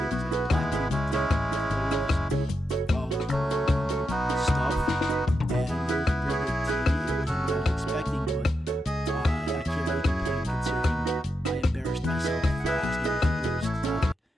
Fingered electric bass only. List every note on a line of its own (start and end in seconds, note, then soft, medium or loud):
0.11 0.45 B1 loud
0.51 0.69 D#2 medium
0.72 0.88 G#1 medium
0.90 1.24 C#2 loud
1.31 1.65 A1 loud
1.70 2.04 G#1 loud
2.10 2.28 F#1 medium
2.32 2.47 C#2 loud
2.50 2.84 F#1 loud
2.90 3.29 A1 loud
3.29 3.63 C#2 loud
3.69 4.03 C#2 loud
4.09 4.42 B1 loud
4.49 4.82 C#2 loud
4.88 5.22 F#1 loud
5.28 5.46 A1 medium
5.50 5.65 B1 medium
5.69 6.02 E2 loud
6.08 6.41 C#2 loud
6.48 6.82 B1 medium
6.87 7.05 D#2 medium
7.09 7.29 C#2 medium
7.28 7.61 F#1 loud
7.66 8.00 A1 loud
8.06 8.46 C#2 medium
8.46 8.80 D#2 medium
8.86 9.20 C#2 loud
9.25 9.59 D#2 medium
9.66 9.99 E2 loud
10.05 10.24 F#2 medium
10.27 10.42 F#1 medium
10.45 10.79 B1 loud
10.84 11.18 D#2 medium
11.24 11.58 F#1 medium
11.65 11.83 A1 medium
11.85 12.01 B1 medium
12.04 12.37 E2 loud
12.44 12.77 C#2 loud
12.83 13.17 B1 loud
13.23 13.41 D#2 medium
13.44 13.60 E1 medium
13.63 13.97 A1 loud
14.03 14.12 B1 medium